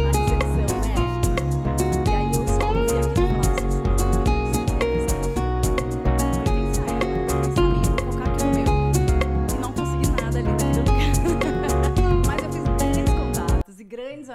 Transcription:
Already playing: C#2 G#3 B3 D#4 F4 A#4
0.13 G#4, low conga, cabasa
0.27 C#2 G#3 B3 D#4 F4, kick, cabasa
0.41 cross-stick, cabasa
0.54 high conga
0.67 G#1 G#3 B3 D#4 F4 F#4, kick, cabasa
0.83 cabasa
0.95 B1 F4, cabasa
1.23 G#3 B3 D#4 F4, kick, high conga, cabasa
1.37 C#2, cross-stick, cabasa
1.51 cabasa
1.65 C#2 G#3 B3 D#4 F4, low conga
1.78 F#4, cabasa
1.92 high conga, cabasa
2.05 F#1 A#3 C#4 F4 G#4, kick, cabasa
2.33 low conga, cabasa
2.47 F#1 A#3 C#4 F4 G#4, cabasa
2.61 A#4, cross-stick, cabasa
2.75 high conga
2.87 C#2 A#3 C#4 F4 G#4, cabasa
3.02 cabasa
3.16 F#1 F#4, kick, cabasa
3.30 low conga
3.42 A#3 C#4 G#4 F5, kick, high conga, cabasa
3.57 F#1, cross-stick, cabasa
3.71 cabasa
3.84 F#1 A#3 C#4 F4 G#4, kick, low conga
3.98 F#4, cabasa
4.13 high conga, cabasa
4.25 B1 A#3 C#4 D#4 F#4 G#4, kick, cabasa
4.53 G#4, low conga, cabasa
4.67 B1 A#3 C#4 D#4 F#4, kick, cabasa
4.81 A#4, cross-stick, cabasa
4.95 high conga
5.07 F#1 A#3 C#4 D#4 F#4, kick, cabasa
5.23 cabasa
5.36 B1 F#4, cabasa
5.63 A#3 C#4 D#4 F#4, kick, high conga, cabasa
5.78 B1, cross-stick, cabasa
5.91 cabasa
6.04 B1 A#3 C#4 D#4 F#4, low conga
6.19 C#4, cabasa
6.33 high conga, cabasa
6.45 F#1 A#3 C#4 F4 G#4, kick, cabasa
6.74 low conga, cabasa
6.87 F#1 A#3 C#4 F4 G#4, cabasa
7.01 F#4, cross-stick, cabasa
7.15 high conga
7.27 C#2 A#3 C#4 F4 G#4, cabasa
7.43 cabasa
7.56 F#1 F4, kick, cabasa
7.71 low conga
7.82 A#3 C#4 F4 G#4, kick, high conga, cabasa
7.98 F#1, cross-stick, cabasa
8.12 cabasa
8.24 F#1 A#3 C#4 F4 G#4, kick, low conga
8.39 C#4, cabasa
8.52 high conga, cabasa
8.65 C#2 G#3 B3 D#4 F4 G#4, kick, cabasa
8.93 F#4, low conga, cabasa
9.07 C#2 G#3 B3 D#4 F5, kick, cabasa
9.21 cross-stick, cabasa
9.35 high conga
9.48 G#1 G#3 B3 D#4 F4, kick, cabasa
9.63 cabasa
9.76 C#2 F4, cabasa
10.03 G#3 B3 D#4 F4, kick, high conga, cabasa
10.18 C#2, cross-stick, cabasa
10.32 cabasa
10.45 C#2 G#3 B3 D#4 F4, low conga
10.59 C#4, cabasa
10.73 high conga, cabasa
10.86 F#1 A#3 C#4 F4 G#4, kick, cabasa
11.13 low conga, cabasa
11.27 F#1 A#3 C#4 F4 G#4, cabasa
11.41 F#4, cross-stick, cabasa
11.55 high conga
11.68 C#2 A#3 C#4 F4 G#4, cabasa
11.84 cabasa
11.96 F#1 F#4, kick, cabasa
12.09 F4, low conga
12.23 A#3 C#4 F4 G#4, kick, high conga, cabasa
12.38 F#1, cross-stick, cabasa
12.52 cabasa
12.65 F#1 A#3 C#4 F4 G#4, kick, low conga
12.79 C#4, cabasa
12.93 high conga, cabasa
13.05 B1 A#3 C#4 D#4 F#4 G#4, kick, cabasa
13.34 low conga, cabasa
13.47 B1 A#3 C#4 D#4 F#4, kick, cabasa

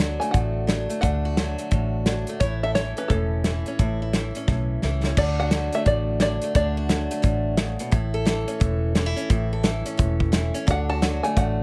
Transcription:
Already playing: D2 D3 D4 F#4 A5
0.00 F#3
0.20 A3 G#5, closed hi-hat
0.31 A1 A2 F#5, kick, closed hi-hat
0.67 F#3 D4, snare, closed hi-hat
0.89 A3, closed hi-hat
1.01 D2 D3 D4 F#5, kick, closed hi-hat
1.25 F#4
1.37 F#3, snare, closed hi-hat
1.58 A3, closed hi-hat
1.71 A1 A2, kick, closed hi-hat
2.06 F#3 D4, snare, closed hi-hat
2.27 A3, closed hi-hat
2.40 A1 A2 E4 C#5, kick, closed hi-hat
2.63 A4 E5
2.75 E3 C#5, snare, closed hi-hat
2.97 C#4 B4, closed hi-hat
3.08 E1 A2 A4, kick, closed hi-hat
3.44 E3 E4, snare, closed hi-hat
3.66 C#4, closed hi-hat
3.79 A1 A2 E4, kick, closed hi-hat
4.02 E4
4.13 E3, snare, closed hi-hat
4.35 C#4, closed hi-hat
4.48 B1 A2, kick, snare
4.82 C#2 E3 E4, snare
5.04 C#4, snare
5.17 D2 D3 D4 D5, kick, crash
5.40 F#4 F#5
5.51 F#3, snare, closed hi-hat
5.73 A3 E5, closed hi-hat
5.86 A1 A2 D5, kick, closed hi-hat
6.20 F#3 D4 D5, snare, closed hi-hat
6.42 A3, closed hi-hat
6.55 D2 D3 D4 D5, kick, closed hi-hat
6.77 F#4
6.89 F#3, snare, closed hi-hat
7.11 A3, closed hi-hat
7.22 A1 A2, kick, closed hi-hat
7.57 C#3, snare, closed hi-hat
7.79 B2, closed hi-hat
7.91 A1 A2 E4, kick, closed hi-hat
8.14 A4
8.25 E3, snare, closed hi-hat
8.48 C#4, closed hi-hat
8.60 E1 A2, kick, closed hi-hat
8.95 E3 C#4, snare, closed hi-hat
9.06 E4
9.16 C#4, closed hi-hat
9.30 A1 A2 E4, kick, closed hi-hat
9.53 A4
9.63 E3, snare, closed hi-hat
9.86 C#4, closed hi-hat
9.97 E1 A2, kick, closed hi-hat
10.20 kick
10.32 E3 E4, snare, closed hi-hat
10.54 C#4, closed hi-hat
10.67 D2 D3 D4 F#4 A4 F#5, kick, closed hi-hat
10.89 F#4 A5
11.02 F#3, snare, closed hi-hat
11.23 A3 G#5, closed hi-hat
11.37 A1 A2 F#5, kick, closed hi-hat

